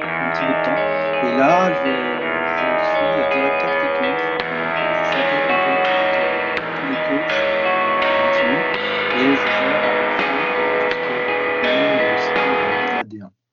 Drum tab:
CC |------|------|------|------|
RD |------|------|x-x-x-|x-x-x-|
SD |------|------|------|------|
BD |------|------|o-----|o-----|

CC |x-----|------|
RD |-xx-x-|x-x-x-|
SD |----o-|----o-|
BD |o-----|o-----|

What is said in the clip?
un petit bout de temps. Et là, je, je suis directeur technique. Donc, euh, je chapeaute un peu toutes, euh, tous les coachs Montigny. Et je gère avec Franck tout ce qui est recrutement et aussi la vie de la D1.